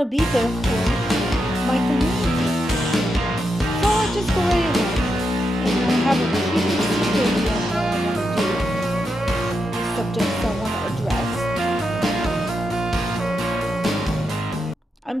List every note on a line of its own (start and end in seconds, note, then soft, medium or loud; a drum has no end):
0.19 0.40 A#1 loud
0.19 0.40 A#2 medium
0.19 0.41 F3 medium
0.19 0.42 A#3 loud
0.19 kick loud
0.19 open hi-hat medium
0.42 0.63 A#1 medium
0.42 0.60 A#2 medium
0.42 0.60 F3 medium
0.64 0.86 F#2 loud
0.64 0.86 F#3 medium
0.64 0.87 C#4 medium
0.64 0.87 F#4 loud
0.64 kick loud
0.64 open hi-hat medium
0.86 1.29 A#1 loud
0.86 1.32 A#2 medium
0.86 1.32 F3 loud
0.86 1.32 A#3 loud
0.86 kick loud
1.09 snare loud
1.09 open hi-hat medium
1.32 2.20 B1 medium
1.32 2.23 B2 medium
1.32 2.24 F#3 medium
1.32 2.23 B3 loud
1.32 kick loud
1.55 open hi-hat medium
2.01 kick loud
2.01 open hi-hat medium
2.24 2.66 E2 loud
2.24 2.69 E3 medium
2.24 2.69 B3 medium
2.24 2.69 E4 medium
2.24 kick loud
2.37 snare soft
2.47 open hi-hat medium
2.69 2.90 D#2 loud
2.69 2.92 D#3 medium
2.69 2.92 A#3 medium
2.69 2.92 D#4 medium
2.69 kick loud
2.69 crash loud
2.92 3.13 A#1 medium
2.92 3.11 A#2 medium
2.92 3.11 F3 medium
2.92 snare loud
3.15 3.36 A#1 medium
3.15 3.37 A#2 medium
3.15 3.38 F3 loud
3.15 3.38 A#3 loud
3.15 kick loud
3.37 3.59 A#1 medium
3.37 3.57 A#2 medium
3.37 3.57 F3 medium
3.37 open hi-hat medium
3.60 3.81 D#2 loud
3.60 3.83 D#3 loud
3.60 3.83 A#3 medium
3.60 3.83 D#4 loud
3.60 kick medium
3.83 4.04 A#1 loud
3.83 4.06 A#2 loud
3.83 4.06 F3 loud
3.83 4.06 A#3 loud
3.83 kick loud
3.83 crash loud
4.05 4.27 A#1 medium
4.05 4.24 A#2 medium
4.05 4.25 F3 medium
4.29 4.50 F#2 loud
4.29 4.51 F#3 medium
4.29 4.51 C#4 medium
4.29 4.51 F#4 loud
4.29 kick loud
4.29 open hi-hat medium
4.51 4.94 A#1 loud
4.51 4.96 A#2 medium
4.51 4.97 F3 medium
4.51 4.98 A#3 medium
4.51 kick loud
4.74 snare loud
4.74 open hi-hat medium
4.96 5.83 B1 medium
4.96 5.87 B2 medium
4.96 5.87 F#3 medium
4.96 5.87 B3 medium
4.96 kick loud
5.19 open hi-hat medium
5.66 snare medium
5.87 6.29 E2 loud
5.87 6.32 E3 medium
5.87 6.32 B3 medium
5.87 6.33 E4 medium
5.87 snare medium
6.11 snare medium
6.32 6.75 F#2 loud
6.32 6.77 F#3 medium
6.32 6.78 C#4 medium
6.32 6.78 F#4 loud
6.32 snare medium
6.56 snare medium
6.68 snare medium
6.78 7.21 A#1 medium
6.78 7.23 A#2 medium
6.78 7.23 F3 medium
6.78 7.23 A#3 medium
6.78 snare medium
6.91 snare medium
7.02 snare medium
7.13 snare medium
7.24 7.45 B1 loud
7.24 7.45 B2 medium
7.24 7.46 F#3 loud
7.24 7.46 B3 medium
7.24 snare loud
7.36 snare medium
7.46 7.63 A#1 medium
7.46 7.67 A#2 medium
7.46 7.67 F3 medium
7.46 7.68 A#3 medium
7.46 kick loud
7.46 crash medium
7.68 7.86 A#1 medium
7.68 7.89 A#2 medium
7.68 7.89 F3 medium
7.68 8.18 F4 loud
7.68 open hi-hat soft
7.91 8.08 F2 medium
7.91 8.13 A#2 medium
7.91 8.13 F3 medium
7.91 8.14 A#3 medium
7.91 open hi-hat medium
8.14 8.31 G#1 medium
8.14 8.35 A#2 medium
8.14 8.35 F3 medium
8.14 8.40 D#4 medium
8.14 open hi-hat medium
8.36 8.54 A#1 medium
8.36 8.58 A#2 medium
8.36 8.59 F3 medium
8.36 8.59 A#3 medium
8.36 9.06 C#4 loud
8.36 snare loud
8.36 open hi-hat medium
8.60 8.77 D#2 medium
8.60 8.81 A#2 medium
8.60 8.81 F3 medium
8.60 kick medium
8.60 open hi-hat medium
8.82 9.00 A#1 medium
8.82 9.03 A#2 medium
8.82 9.03 F3 medium
8.82 open hi-hat medium
9.05 9.23 A#1 medium
9.05 9.26 A#2 medium
9.05 9.26 F3 medium
9.05 9.54 C#4 loud
9.05 snare soft
9.05 open hi-hat soft
9.28 9.62 A#1 medium
9.28 9.50 A#2 medium
9.28 9.50 F3 medium
9.28 9.50 A#3 medium
9.28 kick loud
9.28 open hi-hat medium
9.51 9.71 A#2 medium
9.51 9.71 F3 medium
9.51 9.74 A#3 medium
9.51 open hi-hat soft
9.72 10.08 A#1 medium
9.72 9.94 A#2 medium
9.72 9.95 F3 medium
9.72 9.95 A#3 medium
9.72 10.22 A#3 medium
9.72 open hi-hat medium
9.96 10.17 A#2 medium
9.96 10.17 F3 medium
9.96 open hi-hat medium
10.18 10.37 F#1 medium
10.18 10.40 F#2 medium
10.18 10.41 C#3 medium
10.18 10.41 F#3 medium
10.18 10.66 C#4 medium
10.18 snare loud
10.18 open hi-hat medium
10.42 10.59 C#2 medium
10.42 10.63 F#2 medium
10.42 10.63 C#3 medium
10.42 kick medium
10.42 open hi-hat soft
10.65 10.82 F1 medium
10.65 10.86 F2 loud
10.65 10.86 C3 loud
10.65 10.87 F3 loud
10.65 open hi-hat medium
10.87 11.05 A1 medium
10.87 11.08 F2 medium
10.87 11.08 C3 medium
10.87 open hi-hat soft
11.10 11.28 A#1 medium
11.10 11.32 A#2 medium
11.10 11.32 F3 medium
11.10 11.32 A#3 medium
11.10 11.36 A#3 medium
11.10 kick loud
11.10 open hi-hat medium
11.33 11.50 A#1 medium
11.33 11.54 A#2 medium
11.33 11.54 F3 medium
11.33 11.57 C#4 loud
11.33 open hi-hat soft
11.55 11.73 F2 medium
11.55 11.77 A#2 medium
11.55 11.77 F3 medium
11.55 11.78 A#3 loud
11.55 11.82 F4 loud
11.55 open hi-hat medium
11.78 11.95 G#1 medium
11.78 11.99 A#2 medium
11.78 11.99 F3 medium
11.78 12.04 D#4 loud
11.78 open hi-hat medium
12.01 12.18 A#1 medium
12.01 12.23 A#2 medium
12.01 12.23 F3 medium
12.01 12.23 A#3 loud
12.01 12.27 F4 loud
12.01 snare loud
12.01 open hi-hat medium
12.24 12.42 D#2 medium
12.24 12.45 A#2 medium
12.24 12.45 F3 medium
12.24 12.50 D#4 loud
12.24 kick medium
12.24 open hi-hat medium
12.46 12.64 A#1 medium
12.46 12.68 A#2 medium
12.46 12.69 F3 medium
12.46 12.71 F4 loud
12.46 open hi-hat medium
12.70 12.87 A#1 medium
12.70 12.91 A#2 medium
12.70 12.91 F3 medium
12.70 13.21 F4 loud
12.70 open hi-hat medium
12.93 13.27 A#1 medium
12.93 13.15 A#2 medium
12.93 13.15 F3 medium
12.93 13.15 A#3 loud
12.93 kick loud
12.93 open hi-hat medium
13.16 13.36 A#2 medium
13.16 13.36 F3 medium
13.16 13.40 C#4 medium
13.16 open hi-hat medium
13.38 13.73 A#1 medium
13.38 13.59 A#2 medium
13.38 13.60 F3 medium
13.38 13.60 A#3 medium
13.38 open hi-hat medium
13.43 14.28 C#4 medium
13.61 13.81 A#2 medium
13.61 13.82 F3 medium
13.61 open hi-hat medium
13.84 14.01 G#1 medium
13.84 14.05 G#2 medium
13.84 14.05 D#3 medium
13.84 14.06 G#3 medium
13.84 snare loud
13.84 open hi-hat medium
14.06 14.24 D#2 medium
14.06 14.27 G#2 medium
14.06 14.27 D#3 medium
14.06 kick medium
14.06 open hi-hat medium
14.29 14.47 G#1 medium
14.29 14.51 G#2 medium
14.29 14.51 D#3 medium
14.29 14.52 G#3 loud
14.29 open hi-hat medium
14.52 14.69 D#2 medium
14.52 14.73 G#2 medium
14.52 14.73 D#3 medium
14.52 open hi-hat soft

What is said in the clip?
to be there for my community. So I just go right ahead and I have a preconceived idea of what I want to do, the subjects I want to address. I'm